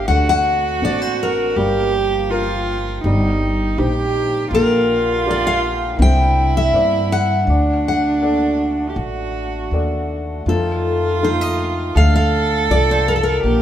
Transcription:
0.08 D2 D3 C4 F#4 F#5
0.29 F#5
0.82 A1 C4 D4 F#4 D5
1.02 C5
1.23 A#4
1.55 G1 F3 G3 A#3 G4
2.30 F4 G4 A#4
3.03 G1 D#3 G3 C4 D#4
3.78 A#1 D#4 G4 C5
4.51 A#1 D3 A#3 F4 A#4
5.26 G4 A#4 D5
5.31 D5
5.47 F5
5.98 C2 C4 E4
6.02 G5
6.57 E5
6.73 G2 C5 D5 E5
7.12 F#5
7.47 D2 A3 D4 F#4
7.88 F#5
8.22 A4 D5 F#5
8.90 G4
8.96 A1 F#4
9.71 D#2 A4 D5 F#5
10.46 F2 D#3 F3 F4 A4
11.23 D#4 F4 A4 C5
11.41 D#5
11.95 D2 D3 A4 F5
12.16 F5
12.70 C2 D4 F4 A4 D5
12.91 C5
13.08 A#4
13.16 A4
13.23 A#4
13.44 A#1 A#3 G4

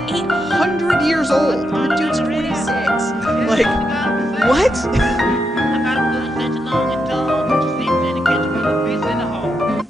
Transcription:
Already playing: B1 D5 D6
0.11 G3 F4 G4
0.30 F5 F6
0.51 G3 F4 G4 G5 G6
0.90 C2 F5 F6
1.30 G3 D#4 G4 D#5 D#6
1.72 G3 D#4 G4
1.90 F5 F6
2.09 D#2 D#5 D#6
2.50 G3 A#3 G4
2.67 G5 G6
2.87 G3 A#3 G4 F5 F6
3.25 D#2 D#5 D#6
3.64 G3 A#3 G4 G#5 G#6
4.03 G3 A#3 G4 G5 G6
4.42 D2 F5 F6
4.83 F3 A#3 G#4
4.99 G#5 G#6
5.19 F3 A#3 G#4 A#5 A#6
5.57 D#2 G#5 G#6
5.96 D#3 A#3 G4 G5 G6
6.36 D#3 A#3 G4
6.72 C2 C5 C6
7.11 D#3 C4 G4
7.28 D#5 D#6
7.49 D#3 C4 G4 D5 D6
7.87 F2 C5 C6
8.26 D#3 C4 G#4 F5 F6
8.63 D#3 C4 G#4 D#5 D#6
9.02 A#1 A#4 A#5
9.43 D3 D4 F4
9.60 D5 D6

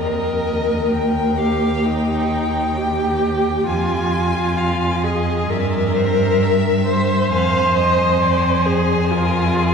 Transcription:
Already playing: A#4
0.01 D#2 D#5 G5
0.93 G5
1.39 G4 F5
1.84 D#4 G5
2.76 G4
3.66 F2 F4 G#5
4.58 F5
5.03 G#4 D#5
5.50 G2 A#4 D5 E5
5.96 C5
6.43 E5
6.87 C5
7.31 F2 F5 G#5
7.76 D#5
8.21 D5
8.65 G#4 C5
9.10 F4 A#4
9.56 G#4

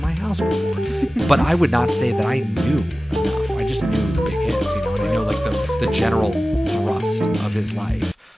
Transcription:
Already playing: D2
0.03 kick, ride
0.16 E2, ride
0.39 G3 C4 E4 A4
0.51 G2, snare, hi-hat pedal, ride
0.72 ride
0.77 G4
0.85 D2, ride
1.08 D2
1.19 E2 D3 F3 C4 E4, snare, hi-hat pedal, ride
1.41 kick
1.54 F2, ride
1.78 A4
1.88 G2, snare, hi-hat pedal, ride
2.12 G4
2.22 A2, ride
2.56 E2 D3 F3 C4 E4, snare, hi-hat pedal, ride
2.78 ride
2.91 D2, ride
3.12 A4, snare
3.25 C2, snare, hi-hat pedal, ride
3.50 G4
3.58 A1, ride
3.81 D3 F3 C4 E4
3.93 D2, snare, hi-hat pedal, ride
4.14 B4, kick, ride
4.27 C2, ride
4.32 A4
4.48 C5, snare
4.61 F1, snare, hi-hat pedal, ride
4.66 D5
4.83 B4, ride
4.95 A1 C5, ride
5.19 D5
5.29 C2 C#5, snare, hi-hat pedal, ride
5.51 C5, snare, ride
5.63 D2, ride
5.69 B4
5.85 G3 C4 E4 A4, ride
5.97 E2, snare, hi-hat pedal, ride
6.02 G4
6.22 F4
6.31 F2 D#4, ride
6.42 D#2
6.53 C2 E4, kick
6.64 G2, snare, hi-hat pedal, ride
6.69 F4
6.87 G4, ride
6.99 A2 A4, ride
7.20 F3 C4 D#4 A4
7.32 G#2, snare, hi-hat pedal, ride
7.55 ride
7.66 A2, ride
7.89 kick
8.01 F2, snare, hi-hat pedal, ride

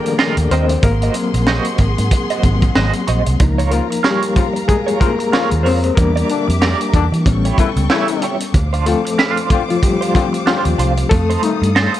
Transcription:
Already playing: D#3 F3 G3 A3 A#3 D4 G4 G#4 A4 A#4 D5 F5 G5
0.06 muted clean electric guitar stroke, closed hi-hat
0.19 F4 A#4 D#5, snare
0.37 D#2, closed hi-hat
0.51 D#2 C4 F4 A#4 C5 D#5, closed hi-hat
0.69 muted clean electric guitar stroke, closed hi-hat
0.83 G#1 A#3 G#4 A#4 F#5 C6, muted clean electric guitar stroke, kick, closed hi-hat
1.02 F#4 C5 D#5, closed hi-hat
1.14 F#3 A#3 C4, muted clean electric guitar stroke, closed hi-hat
1.34 A#1, muted clean electric guitar stroke, closed hi-hat
1.47 F#4 C5 D#5, snare
1.65 closed hi-hat
1.78 G#1, muted clean electric guitar stroke, kick, closed hi-hat
1.98 G#2, muted clean electric guitar stroke, closed hi-hat
2.11 muted clean electric guitar stroke, kick, closed hi-hat
2.30 F#4 C5 D#5, closed hi-hat
2.43 G#1 F#3 A#3 C4, muted clean electric guitar stroke, kick, closed hi-hat
2.62 muted clean electric guitar stroke, kick, closed hi-hat
2.75 G#1 F#4 C5 D#5, snare
2.93 closed hi-hat
3.07 A#1 F#4 C5 D#5, closed hi-hat
3.26 C2, muted clean electric guitar stroke, closed hi-hat
3.40 C#2 F3 A#3 D#4 A#4 F5 A#5, muted clean electric guitar stroke, kick, closed hi-hat
3.58 F4 A#4 C#5, closed hi-hat
3.71 C#3 F3 A#3 F4 A#4, muted clean electric guitar stroke, closed hi-hat
3.90 muted clean electric guitar stroke, closed hi-hat
4.03 G3 F4 G4 A#4 C#5, snare
4.22 closed hi-hat
4.36 C#3 F3 A#3 F4, muted clean electric guitar stroke, kick, closed hi-hat
4.53 muted clean electric guitar stroke, closed hi-hat
4.68 G#3 G#4, muted clean electric guitar stroke, kick, closed hi-hat
4.86 F4 A#4 C#5, closed hi-hat
5.00 C#3 F3 A#3 F4 A#4, muted clean electric guitar stroke, kick, closed hi-hat
5.19 muted clean electric guitar stroke, closed hi-hat
5.32 C#3 F3 A#3 F4 A#4 C#5, snare
5.51 D#2, muted clean electric guitar stroke, closed hi-hat
5.63 F2 C4 F4 A#4 C5 C#5, open hi-hat
5.84 muted clean electric guitar stroke, closed hi-hat
5.95 E2 G3 A#3 D4 G4 A#4 E5 D6, muted clean electric guitar stroke, kick, closed hi-hat
6.16 G4 A#4 D5, closed hi-hat
6.29 A#2 D3 G3 D4, muted clean electric guitar stroke, closed hi-hat
6.48 F2, muted clean electric guitar stroke, closed hi-hat
6.61 G4 A#4 D5, snare
6.81 closed hi-hat
6.93 E2 A#2 D3 G3 D4, muted clean electric guitar stroke, kick, closed hi-hat
7.12 E3, muted clean electric guitar stroke, closed hi-hat
7.25 A1 G3 B3 C#4 A4 G5 C#6, muted clean electric guitar stroke, kick, closed hi-hat
7.45 E4 G4 C#5, closed hi-hat
7.58 C#3 E3 A3 E4, muted fingered electric bass stroke, kick, closed hi-hat
7.76 C#2, muted clean electric guitar stroke, closed hi-hat
7.90 C#3 E3 A3 E4 G4 C#5, snare
8.08 closed hi-hat
8.22 E4 G4 C#5, closed hi-hat
8.40 muted clean electric guitar stroke, closed hi-hat
8.54 D2 C5 F5 D6, muted clean electric guitar stroke, kick, closed hi-hat
8.73 D4 F4 C5, closed hi-hat
8.86 D3 F3 A3 C4 F4 A4, muted clean electric guitar stroke, closed hi-hat
9.05 muted clean electric guitar stroke, closed hi-hat
9.18 C#4 E4 B4, snare
9.31 D4 F4 C5
9.37 closed hi-hat
9.50 D3 F3 C4 F4, muted clean electric guitar stroke, kick, closed hi-hat
9.69 F3 F4, muted clean electric guitar stroke, closed hi-hat
9.82 G3 G4, muted clean electric guitar stroke, kick, closed hi-hat
10.01 D4 F4 C5, closed hi-hat
10.14 D3 F3 A3 C4 F4, muted clean electric guitar stroke, kick, closed hi-hat
10.33 muted clean electric guitar stroke, closed hi-hat
10.46 D3 F3 C4 D4 F4 C5, snare
10.65 D#2, muted clean electric guitar stroke, closed hi-hat
10.78 C2 D4 F4 C5, closed hi-hat
10.97 muted clean electric guitar stroke, closed hi-hat
11.09 F2 A3 A4 D#6, muted clean electric guitar stroke, kick, closed hi-hat
11.30 D#4 A4 C5, closed hi-hat
11.42 C3 D#3 G3 A3 D#4, muted clean electric guitar stroke, closed hi-hat
11.62 G2, muted clean electric guitar stroke, closed hi-hat
11.75 D#4 A4 C5, snare
11.94 closed hi-hat

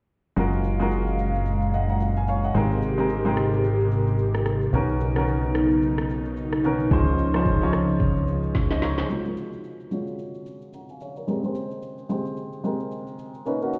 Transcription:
0.36 F#1 A#2 G#3 F4 F#4 A#4 F5, shaker
0.53 shaker
0.64 shaker
0.80 G#3 F4 F#4 A#4, shaker
0.91 shaker
1.07 shaker
1.19 shaker
1.34 shaker
1.46 shaker
1.62 shaker
1.73 D#5 F#5, shaker
1.89 F#5 A#5, shaker
2.00 shaker
2.16 F5 G#5, shaker
2.28 C#5 F5, shaker
2.43 D#5 F#5, shaker
2.54 G#1 C3 G#3 C4 G4 A#4, shaker
2.71 shaker
2.82 shaker
2.98 G#3 C4 G4 A#4, shaker
3.09 shaker
3.25 G#3 C4 G4 A#4, shaker
3.37 cross-stick, shaker
3.53 shaker
3.64 shaker
3.80 shaker
3.91 shaker
4.07 shaker
4.19 shaker
4.34 cross-stick, shaker
4.46 cross-stick, shaker
4.62 shaker
4.73 B1 C#3 D#3 B3 C#4 D#4 A#4, shaker
4.89 shaker
5.00 shaker
5.16 D#3 B3 C#4 A#4, cross-stick, shaker
5.27 shaker
5.43 shaker
5.55 cross-stick, shaker
5.71 shaker
5.82 shaker
5.98 cross-stick, shaker
6.09 shaker
6.25 shaker
6.37 shaker
6.52 cross-stick, shaker
6.64 D#3 B3 C#4 A#4, shaker
6.80 shaker
6.91 C#2 C#3 F3 C#4 D#4 C5, kick, shaker
7.07 shaker
7.18 shaker
7.34 F3 C#4 D#4 C5, cross-stick, shaker
7.45 kick, shaker
7.61 F3 C#4 D#4 C#5, shaker
7.73 cross-stick, shaker
7.89 shaker
8.00 kick, shaker
8.16 shaker
8.27 shaker
8.43 shaker
8.55 kick, snare, shaker
8.70 C5 D#5, snare, shaker
8.82 A#4 C#5, snare, shaker
8.98 G#4 C5, snare, shaker
9.09 G#3 F4 F#4 A#4, shaker
9.25 G#3 F4 F#4 A#4, shaker
9.37 shaker
9.53 shaker
9.64 shaker
9.80 shaker
9.91 G#3 F4 F#4 C#5, shaker
10.07 shaker
10.19 shaker
10.34 shaker
10.46 shaker
10.62 shaker
10.73 F#5 A#5, shaker
10.89 F5 G#5, shaker
11.00 C#5 F5, shaker
11.16 A#4 C#5, shaker
11.27 G#3 C4 G4 A#4, shaker
11.43 G#3 C4 G4 C5, shaker
11.55 shaker
11.71 shaker
11.82 shaker
11.98 shaker
12.09 G#3 C4 G4 C5, shaker
12.25 shaker
12.37 shaker
12.53 shaker
12.64 G#3 C4 G4 A#4, shaker
12.80 shaker
12.91 shaker
13.07 shaker
13.19 shaker
13.34 shaker
13.46 A#3 C#4 D#4 B4, shaker
13.61 A#3 C#4 D#4 F#4, shaker
13.73 shaker

